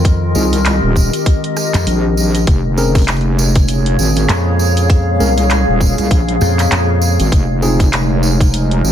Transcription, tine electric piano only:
0.36 0.52 C4 medium
0.36 0.52 D#4 medium
0.36 0.52 F4 medium
0.36 0.52 G#4 medium
2.78 3.02 C4 medium
2.78 3.02 C#4 medium
2.78 3.02 G#4 medium
2.78 3.02 A#4 loud
5.20 5.37 C4 medium
5.20 5.37 C#4 medium
5.20 5.37 G#4 medium
5.20 5.37 A#4 medium
7.63 7.87 C4 medium
7.63 7.87 D#4 medium
7.63 7.87 F4 medium
7.63 7.87 G#4 medium

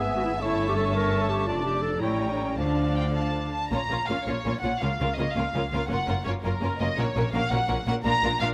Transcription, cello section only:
0.00 0.39 G#2 soft
0.41 1.48 G2 medium
1.48 2.03 F2 soft
2.03 2.58 A2 medium
2.59 3.53 D3 soft
3.71 3.78 A#2 soft
3.89 3.96 A#2 soft
4.08 4.16 A#2 soft
4.26 4.33 A#2 medium
4.46 4.53 A#2 medium
4.63 4.70 A#2 soft
4.82 4.89 C#3 medium
5.00 5.07 C#3 medium
5.19 5.26 C#3 medium
5.37 5.43 C#3 medium
5.54 5.61 C#3 medium
5.72 5.79 C#3 medium
5.90 5.97 F#2 soft
6.08 6.15 F#2 medium
6.26 6.33 F#2 medium
6.44 6.51 F#2 medium
6.62 6.69 F#2 medium
6.80 6.87 F#2 medium
6.98 7.05 A#2 medium
7.16 7.23 A#2 medium
7.33 7.40 A#2 medium
7.51 7.58 A#2 medium
7.69 7.76 A#2 medium
7.87 7.94 A#2 medium
8.05 8.12 A#2 medium
8.23 8.30 A#2 medium
8.41 8.48 A#2 medium

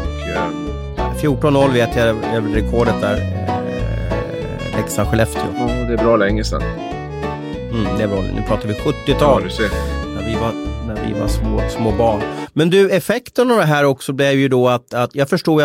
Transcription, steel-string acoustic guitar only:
0.04 0.33 D3 medium
0.35 0.65 D3 medium
0.35 0.65 A3 medium
0.35 0.65 D4 loud
0.35 0.65 F#4 loud
0.67 0.96 C#3 medium
0.98 1.28 B2 medium
1.29 1.89 A2 medium
1.60 1.90 E3 medium
1.60 1.90 A3 medium
1.60 1.90 C#4 loud
1.60 1.90 E4 loud
1.92 2.21 D3 medium
2.22 2.39 D3 medium
2.22 2.39 A3 medium
2.22 2.40 D4 medium
2.22 2.38 F#4 medium
2.40 2.54 D4 soft
2.40 2.53 F#4 medium
2.54 3.14 B2 medium
2.85 3.15 F#3 medium
2.85 3.15 B3 loud
2.85 3.16 D#4 medium
2.85 3.16 F#4 loud
3.17 3.76 F#2 medium
3.47 3.77 F#3 medium
3.47 3.78 B3 loud
3.47 3.78 D#4 medium
3.47 3.78 F#4 medium
3.79 4.39 A2 medium
4.10 4.40 E3 medium
4.10 4.40 A3 loud
4.10 4.40 C#4 loud
4.10 4.41 E4 medium
4.42 5.01 E2 medium
4.72 4.89 E3 medium
4.72 4.89 A3 medium
4.72 4.89 C#4 medium
4.72 4.88 E4 medium
4.90 5.04 C#4 soft
4.90 5.03 E4 medium
5.04 5.34 D3 medium
5.35 5.65 D3 medium
5.35 5.65 A3 medium
5.35 5.65 D4 medium
5.35 5.66 F#4 medium
5.66 6.26 A2 medium
5.98 6.27 E3 medium
5.98 6.28 A3 medium
5.98 6.28 B3 medium
5.98 6.28 E4 loud
6.29 6.89 A2 medium
6.60 6.76 E3 medium
6.60 6.77 A3 loud
6.60 6.77 C#4 loud
6.60 6.76 E4 loud
6.77 6.91 C#4 soft
6.77 6.91 E4 medium
6.91 7.21 D3 medium
7.22 7.52 D3 medium
7.22 7.52 A3 loud
7.22 7.53 D4 medium
7.22 7.53 F#4 loud
7.53 8.13 B2 medium
7.84 8.01 F#3 medium
7.84 8.01 B3 loud
7.84 8.01 D#4 loud
7.84 8.00 F#4 loud
8.02 8.16 D#4 medium
8.02 8.15 F#4 medium
8.16 8.46 C#3 medium
8.47 8.77 B2 medium
8.78 9.38 A2 loud
9.09 9.39 E3 loud
9.09 9.39 A3 loud
9.09 9.40 C#4 loud
9.09 9.40 E4 loud
9.41 10.00 E2 medium
9.71 9.88 E3 medium
9.71 9.88 A3 medium
9.71 9.88 C#4 medium
9.71 9.87 E4 medium
9.88 10.03 C#4 soft
9.88 10.02 E4 medium
10.03 10.32 D3 medium
10.33 10.50 D3 loud
10.33 10.50 A3 loud
10.33 10.51 D4 loud
10.33 10.49 F#4 loud
10.51 10.65 D4 medium
10.51 10.64 F#4 medium
10.65 11.25 A2 medium
10.95 11.26 D3 medium
10.95 11.26 A3 loud
10.95 11.26 D4 medium
10.95 11.26 F#4 loud
11.27 11.87 A2 medium
11.58 11.88 E3 medium
11.58 11.88 A3 medium
11.58 11.88 C#4 medium
11.58 11.89 E4 medium
11.90 12.19 D3 loud
12.20 12.47 D3 loud
12.20 12.47 A3 medium
12.20 12.47 D4 medium
12.20 12.47 F#4 medium

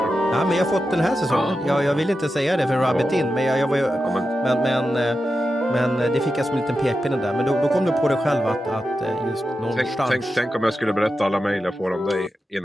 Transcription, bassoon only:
0.07 0.83 D#2 medium
0.86 1.29 D2 medium
1.27 2.31 G2 medium
2.51 2.88 G4 medium
2.91 3.32 A#4 loud
3.30 3.68 A4 loud
3.69 3.78 G4 medium
3.88 4.10 D#4 medium
4.08 4.28 F4 medium
4.27 4.47 D4 medium
4.46 4.67 D#4 loud
4.65 4.87 D4 medium
4.85 5.26 A#4 loud
5.25 5.64 D4 loud
5.63 6.00 C5 loud
6.00 6.21 A#4 loud
6.20 6.40 G4 loud
6.38 6.78 A4 loud
6.76 6.96 G4 loud
6.95 7.13 F4 loud
7.14 7.53 G4 loud
7.51 7.70 D4 loud
7.70 7.79 D4 loud
7.89 8.26 E4 loud
8.27 8.46 D4 loud
8.47 8.56 B4 loud
8.66 8.75 A4 medium
8.85 9.06 G4 medium
9.05 9.25 A4 loud
9.24 9.44 G4 loud
9.43 9.84 A4 medium
9.83 10.21 G4 medium
10.22 10.31 F#4 medium
10.43 10.52 E4 medium
10.63 11.67 D4 medium
11.89 12.27 G2 medium

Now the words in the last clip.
Ja, men jag har fått den här säsongen. Ja, jag, jag vill inte säga det för Rabbit ja. in, men jag, jag var ju... Ja, men... men, men, eh, Men eh, det fick jag som en liten pekpinne där. Men då, då kom du på dig själv att, att eh, just någonstans. Tänk, tänk, tänk om jag skulle berätta alla mejl jag får om dig i den